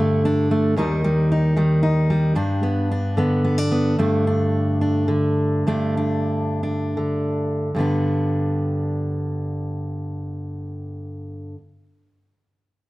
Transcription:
Already playing: G2 D3 D4
0.00 A3
0.25 D4
0.51 A3
0.76 D#2 D#3 G3 D#4
1.04 G3
1.32 D#4
1.57 D#3 G3
1.83 D#4
2.10 G3
2.35 G2 D4
2.63 B3
2.92 D4
3.17 D3 B3
3.44 B3
3.58 D4
3.72 B3
3.99 G2 A3 D4
4.27 D4
4.81 D4
5.08 D3
5.67 G2 A3 D4
5.97 D4
6.63 D4
6.97 D3
7.75 G2 D3 B3
7.80 D4

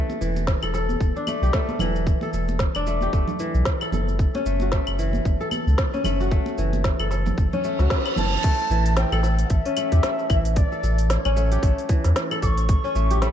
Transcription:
Already playing: A3 C#4 G4
0.10 muted conga, cabasa
0.21 E1 E3, cabasa
0.36 muted conga, cabasa
0.47 kick, snare, cabasa
0.63 E1 A4, cabasa, claves
0.74 A4, snare, cabasa
0.89 high conga, cabasa
1.00 E1, kick, cabasa
1.16 D4, cabasa
1.27 A3, high conga, cabasa, claves
1.42 B1 G4, cabasa
1.53 A3, kick, snare, muted conga, cabasa
1.69 high conga, cabasa
1.79 E1 E3, low conga, cabasa, claves
1.96 cabasa
2.07 kick, cabasa
2.21 A4, muted conga, cabasa
2.33 E1 A4, cabasa
2.48 muted conga, cabasa
2.59 kick, snare, cabasa
2.75 E1 D4, cabasa, claves
2.87 A3, cabasa
3.01 G4, high conga, cabasa
3.13 E1 A3, kick, cabasa
3.28 low conga, cabasa
3.39 E3, cabasa
3.54 B1, cabasa
3.65 kick, snare, cabasa
3.81 A4, cabasa, claves
3.92 F#1 A4, high conga, low conga, cabasa
4.08 cabasa
4.19 kick, cabasa
4.34 C#4, muted conga, cabasa
4.46 F#1 A3, cabasa
4.60 F#4, muted conga, cabasa
4.72 A3, kick, snare, cabasa
4.87 F#1, cabasa, claves
4.99 E3, cabasa
5.13 high conga, cabasa
5.25 F#1, kick, cabasa
5.41 A4, cabasa
5.51 A4, high conga, cabasa, claves
5.67 C#2, cabasa
5.78 kick, snare, muted conga, cabasa
5.94 C#4, high conga, cabasa
6.04 F#1 A3, low conga, cabasa, claves
6.20 F#4, cabasa
6.31 A3, kick, cabasa
6.46 muted conga, cabasa
6.58 F#1 E3, cabasa
6.73 muted conga, cabasa
6.84 kick, snare, cabasa
6.99 F#1 A4, cabasa, claves
7.11 A4, snare, cabasa
7.26 high conga, low conga, cabasa
7.38 F#1, kick, reverse cymbal, cabasa
7.52 C#4, high conga, low conga, cabasa
7.64 A3, cabasa
7.79 C#2 F#4, snare, cabasa
7.90 A3, kick, snare, cabasa
8.06 cabasa, claves
8.16 F#1 E3 A5, high conga, low conga, cabasa
8.33 cabasa
8.44 A3, kick, open hi-hat, crash, cabasa
8.60 cabasa
8.70 A1 E3, cabasa
8.86 open hi-hat, cabasa
8.97 G5, snare, open hi-hat, cabasa
9.12 A1 A4, cabasa, claves
9.23 A4, snare, cabasa
9.39 open hi-hat, cabasa
9.44 F#5
9.50 A1 E5, kick, open hi-hat, cabasa
9.65 C#4, open hi-hat, cabasa
9.77 A3, open hi-hat, cabasa, claves
9.92 E2 G4, kick, open hi-hat, cabasa
10.03 A3, snare, open hi-hat, cabasa
10.19 cabasa
10.30 A1 E3, kick, open hi-hat, cabasa, claves
10.45 open hi-hat, cabasa
10.56 D5, kick, open hi-hat, cabasa
10.72 A4, cabasa
10.83 A1 A4, cabasa
10.98 open hi-hat, cabasa
11.10 C#5, snare, open hi-hat, cabasa
11.25 A1 C#4, cabasa, claves
11.36 A3, cabasa
11.52 G4, open hi-hat, cabasa
11.63 A1 A3, kick, open hi-hat, cabasa
11.78 open hi-hat, cabasa
11.89 E3, kick, open hi-hat, cabasa
12.04 E2, snare, open hi-hat, cabasa
12.16 snare, open hi-hat, cabasa
12.31 A4, cabasa, claves
12.42 A1 A4 C#6 D6, kick, open hi-hat, cabasa
12.57 open hi-hat, cabasa
12.69 kick, open hi-hat, cabasa
12.84 C#4, cabasa
12.95 A1 A3, cabasa
13.11 G4, open hi-hat, cabasa
13.22 A3 B5, snare, open hi-hat, cabasa

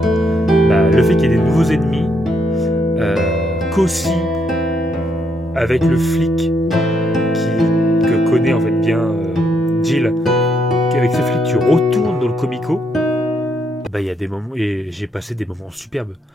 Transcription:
Already playing: E2 E3 B4
0.03 A3
0.48 E3 G4
0.92 A3
1.37 B2
2.26 E3
3.16 E2 C5
3.61 C4
4.04 E3 E4
4.49 C4
4.93 E2
5.81 E3
6.70 A2 E3 C4 E4 C5
7.14 C4
7.58 E3 E4
8.03 C4
8.46 E3
9.36 E3
10.26 B2 B4
10.71 F#4
11.13 D#4 B4
11.61 F#4
12.05 B2
12.95 D#4

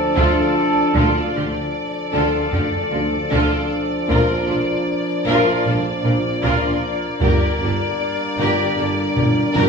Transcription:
Already playing: F3 D4 A4 D5
0.16 D2 D3 F4 A4, taiko
0.94 D2 D3 F3 D4 F4 A4 D5, taiko
1.35 D2 D3 F4 G4
2.12 D2 D3 F4 A4
2.52 D2 D3 F4 G4, taiko low
2.91 D2 D3 F4 A4
3.30 D2 D3 F4 A4, taiko
4.09 A#1 A#2 A#3 F4 A#4, taiko
4.47 A#1 A#2 F4 A4
5.25 A#1 A#2 F4 A#4
5.65 A#1 A#2 F4 A4
6.04 A#1 A#2 F4 A#4
6.42 A#1 A#2 F4 A#4, taiko
7.20 G1 G2 G3 D4 G4 A#4 D5, taiko
7.59 G1 G2 G4 A4
8.37 G1 G2 G4 A#4
8.75 G1 G2 G4 A4
9.16 G1 G2 G4 A#4, taiko low-mid
9.54 G1 G2 G4 A#4, taiko mid

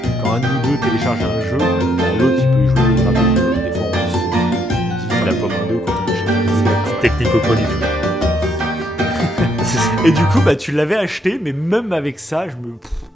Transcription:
0.03 A#1 A#2 D#5
0.25 F5
0.42 D#3 A#3 D#4 G4 D#5 G5
0.63 D#4 G4 A5
0.81 D#3 A#3 D#4 G4 D#5 G5
1.01 F5
1.20 F2 D#5
1.41 D5
1.59 D#3 A3 C4 F4 C5 D#5 A5
1.80 C4 F4 A#4
1.98 D#3 A3 C4 F4 A4 D#5 A5
2.19 C4 F4 C5
2.38 C2 C3
2.76 D#3 A3 C4 F4 D#5 F5 A5
2.97 D5
3.15 D#3 A3 C4 F4 D#5 A5
3.36 C4 F4 C5
3.54 F2 D5
3.75 D#5
3.93 F3 A#3 D4 F4 D5 G5 A#5
4.14 D4 F4 A5
4.32 F3 A#3 D4 F4 D5 A#5
4.52 D4 F4 F5
4.70 A#2 F3 G5
4.91 F#5
5.10 F3 A#3 D4 F4 D5 F5 A#5
5.31 D4 F4 D#5
5.49 F2 A#3 F4 D5 A#5
5.69 C5
5.87 G2 G3 A#4
6.07 A4
6.26 G3 A#3 D4 G4 D5 G5
6.48 G4 A4
6.65 G3 A#3 D4 G4 A#4 D5 G5
6.86 D4 G4 C5
7.04 D2 D3 G3 D5
7.25 D4 C5
7.42 G3 A#3 D4 G4 D5 G5
7.56 D#5
7.63 D4 G4
7.69 D5
7.81 G3 A#3 D4 G4 C5 D5 G5
8.03 G4 D5
8.21 D#2 D#3 G3 D#5
8.42 D#4 G4
8.59 D#3 G3 A#3 D#4 G4 D#5 G5
8.80 D#4 G4
8.98 D#3 G3 A#3 D#4 G4 D#5 G5
9.19 D#4 G4 F5
9.38 A#1 A#2 G3 G5
9.58 D#4 A5
9.76 A2 A#3 G4 D#5 G5 A#5
9.97 D#4 B5
10.15 G2 G3 A#3 G4 D#5 G5 A#5
10.37 G4 G5

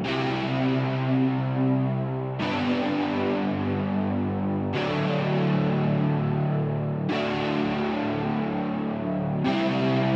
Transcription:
0.04 C3 G3 C4 E4
2.39 G2 D3 G3 B3
2.43 D4
4.74 D3 F#3 A3 D4
7.09 D3 F#3 A3
7.13 D4
9.45 C3 G3 C4
9.49 E4

